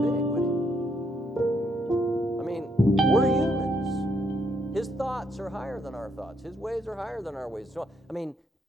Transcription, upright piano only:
Already playing: C3 A#3 D4
0.36 F4
1.36 A#4
1.89 F4
2.78 C2
2.86 G2
2.95 D#3
3.03 C4
3.11 G4
3.20 C5

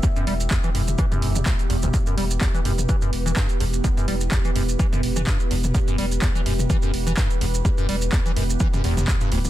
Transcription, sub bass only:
0.27 E1
0.75 E1
1.22 E1
1.70 E1
2.18 E1
2.65 E1
3.13 E1
3.60 E1
4.08 E1
4.56 E1
5.03 E1
5.51 E1
5.98 E1
6.46 E1
6.94 E1
7.41 E1
7.89 E1
8.36 E1
8.84 E1
9.32 D1

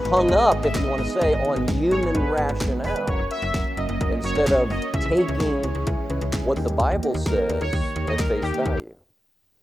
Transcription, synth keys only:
0.05 B3 D#4 B4
0.29 B3 D#4 G#4
0.52 B3 D#4 G#4
0.75 B3 D#4 B4
0.98 B3 D#4 G#4
1.21 B3 D#4 G#4
1.45 B3 D#4 G#4
1.68 B3 D#4 G#4
1.91 B3 D#4 G#4
2.14 B3 D#4 G#4
2.38 B3 D#4 G#4
2.61 B3 D#4 G#4
2.84 B3 D#4 G#4
3.08 C#4 F#4 A#4
3.31 C#4 F#4 A#4
3.54 C#4 F#4 A#4
3.77 C#4 F#4 A#4
4.00 C#4 F#4 A#4
4.24 C#4 F#4 A#4
4.47 C#4 F#4 A#4
4.71 C#4 F#4 A#4
4.94 C#4 E4 G#4
5.17 C#4 E4 G#4
5.40 C#4 E4 G#4
5.63 C#4 E4 G#4
5.87 C#4 E4 G#4
6.10 C#4 E4 B4
6.33 C#4 E4 G#4
6.57 A#3 D#4 G4
7.03 A#3 D#4 G4
7.26 A#3 D#4 G4
7.50 A#3 D#4 G4
7.73 A#3 D#4 G4
7.96 A#3 D#4 G4
8.19 A#3 D#4
8.43 A#3 D#4 G4
8.66 A#3 D#4 A#4

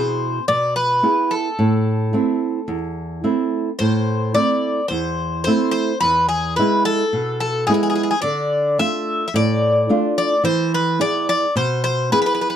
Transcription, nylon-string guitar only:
Already playing: B2 E4 G#4
0.49 B2
1.03 B3 E4 G#4
1.59 A2
2.13 A3 C4 E4
2.68 E2
3.24 A3 C4 E4
3.80 A2
4.34 A3 C4 E4
4.90 E2
5.47 A3 C4 E4
6.02 E2
6.59 G#3 B3 E4
7.13 B2
7.68 G#3 B3 E4
8.23 D3
8.78 A3 D4 F4
9.34 A2
9.89 A3 D4 F4
10.44 E3
10.99 B3 E4 G#4
11.56 B2
12.12 B3 E4 G#4

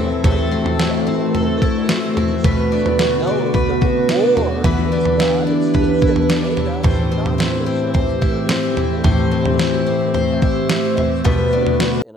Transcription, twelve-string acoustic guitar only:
Already playing: A2 C4 E4 A4
0.24 A2 A4
0.51 C4
0.79 E4
1.07 C4
1.35 A4
1.62 E4
1.89 C4
2.17 E4
2.44 B2 B4
2.72 D4
3.00 F#4
3.27 D4
3.54 B4
3.81 F#4
4.09 D4
4.37 F#4
4.64 E3 B4
4.92 D4
5.19 E4
5.47 D4
5.74 B4
6.01 E4
6.29 D4
6.57 E4
6.83 A2 C5
7.12 C4
7.38 E4
7.66 C4
7.94 C5
8.22 E4
8.49 C4
8.77 E4
9.04 A2 C5
9.31 C4
9.59 E4
9.86 C4
10.14 C5
10.42 E4
10.70 C4
10.97 E4
11.24 B2 B4
11.53 D4
11.80 F#4

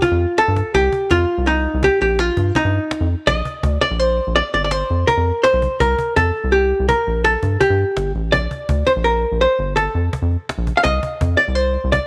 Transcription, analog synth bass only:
0.11 F2
0.48 G2
0.75 C2
1.11 F2
1.38 C2
1.74 C2
2.01 A#1
2.37 G2
2.65 G2
3.01 F2
3.27 A#1
3.63 D2
3.91 A#1
4.27 A#1
4.54 G1
4.90 F2
5.17 F2
5.53 B1
5.80 C2
6.17 F2
6.44 C2
6.80 C2
7.07 A#1
7.43 G2
7.70 G2
7.97 G1
8.15 A1
8.33 A#1
8.69 D2
8.96 A#1
9.32 A#1
9.59 G1
9.95 F2
10.22 F2
10.58 A#1
10.85 C2
11.21 F2
11.48 C2
11.84 C2

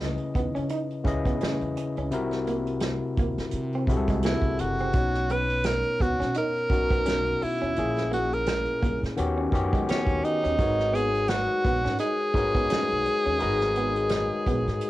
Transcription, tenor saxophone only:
4.25 E4
4.60 F#4
5.31 B4
5.66 A#4
6.02 F#4
6.38 A#4
7.43 E4
8.14 F#4
8.34 A#4
9.90 C#4
10.24 D#4
10.95 G#4
11.29 F#4
12.00 G#4

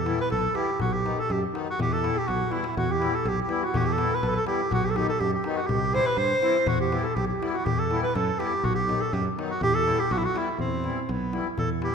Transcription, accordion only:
0.04 E3 G3 B3 E4
0.54 E3 G3 B3 E4
1.02 D#3 F#3 B3 D#4
1.51 D#3 F#3 B3 D#4
1.99 E3 G3 B3 E4
2.48 E3 G3 B3 E4
2.97 E3 G3 B3 E4
3.47 E3 G3 B3 E4
3.96 E3 G3 B3 E4
4.44 E3 G3 B3 E4
4.93 D#3 F#3 B3 D#4
5.43 D#3 F#3 B3 D#4
5.91 E3 G3 C4 E4
6.41 E3 G3 C4 E4
6.90 E3 G3 B3 E4
7.40 E3 G3 B3 E4
7.89 E3 G3 B3 E4
8.37 E3 G3 B3 E4
8.86 D#3 F#3 B3 D#4
9.35 D#3 F#3 B3 D#4
9.84 E3 G3 B3 E4
10.32 E3 G3 B3 E4
10.82 E3 G3 B3 E4
11.31 E3 G3 B3 E4
11.80 E3 G3 B3 E4

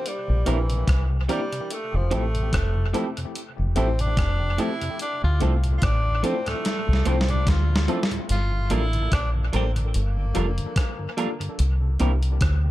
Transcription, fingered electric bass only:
0.29 A#1
0.48 A#1
0.88 C2
1.94 F1
2.13 A1
2.53 F1
3.59 F1
3.78 A1
4.18 F1
5.24 D2
5.42 C2
5.83 A1
6.88 C2
7.07 C2
7.47 D2
8.30 G1
8.71 A1
9.12 A#1
9.54 A1
9.95 G1
10.36 F1
11.60 C2
12.01 C2
12.42 D2

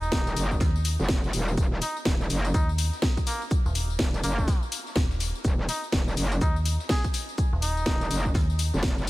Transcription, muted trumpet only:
Already playing: D#4
1.82 D#4
2.54 D#4
3.27 A#3
4.24 A#3
5.69 D#4
6.41 D#4
6.90 G#4
7.62 D#4

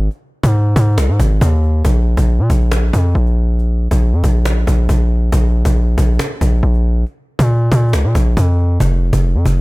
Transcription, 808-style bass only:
0.43 G#2
0.76 G#2
0.98 C2
1.09 G#2
1.19 G#1
1.41 D#2
1.85 A#1
2.17 A#1
2.39 A#2
2.50 A#1
2.93 F2
3.15 A#1
3.91 A#1
4.13 F2
4.24 A#1
4.67 A#1
4.89 A#1
5.32 A#1
5.65 A#1
5.98 A#1
6.41 A#1
6.63 A#1
7.39 A#2
7.72 A#2
7.93 C#2
8.04 A#2
8.15 A#1
8.37 F2
8.80 F1
9.13 F1
9.35 F2
9.45 F1

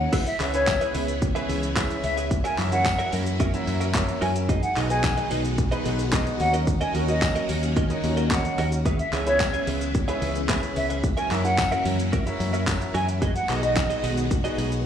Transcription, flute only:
0.27 E5
0.54 C#5
2.04 E5
2.45 G#5
2.72 F#5
4.22 G#5
4.63 F#5
4.90 G#5
6.40 F#5
6.81 G#5
7.08 D#5
8.31 F#5
8.99 E5
9.26 C#5
10.76 E5
11.17 G#5
11.44 F#5
12.95 G#5
13.35 F#5
13.63 D#5

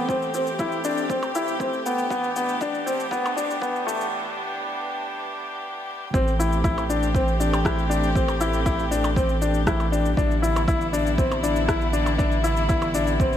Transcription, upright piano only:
0.09 C4
0.34 C4
0.60 E4
0.85 D4
1.10 C4
1.35 E4
1.60 C4
1.86 B3
2.11 B3
2.36 B3
2.62 D4
2.86 C4
3.12 B3
3.37 D4
3.62 B3
3.87 A3
6.14 C4
6.39 E4
6.64 E4
6.90 D4
7.15 C4
7.40 D4
7.65 E4
7.90 D4
8.15 C4
8.41 E4
8.66 E4
8.91 D4
9.17 C4
9.42 D4
9.67 E4
9.92 D4
10.17 D4
10.42 E4
10.68 E4
10.93 D4
11.18 C4
11.43 D4
11.68 E4
11.93 D4
12.18 D4
12.44 E4
12.69 E4
12.95 D4
13.20 C4

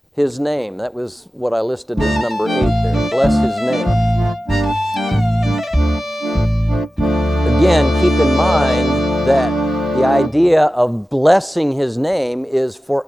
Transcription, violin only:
2.01 A#5
2.16 A5
2.21 A#5
2.31 A5
2.48 G5
2.65 F5
2.96 D5
3.11 E5
3.25 F5
3.57 E5
3.73 D5
3.85 F5
4.51 A#5
4.66 A5
4.96 G5
5.10 F5
5.43 D5
5.58 E5
5.63 D5 E5
5.73 D5
7.00 D5

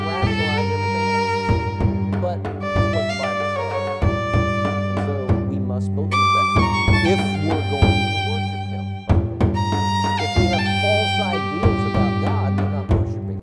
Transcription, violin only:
Already playing: G4
0.27 A4
0.57 A#4
2.62 D5
2.93 E5
3.09 F5
3.23 D5
3.56 A#4 C#5
3.70 C#5
4.04 D5
6.11 D6
6.59 A#5 C#6
6.73 C#6
6.93 A5
7.05 G5
7.29 G5
7.34 F5
7.52 G5
9.55 A#5
10.19 F5
10.53 G5
10.59 A5
10.66 G5
11.32 G4

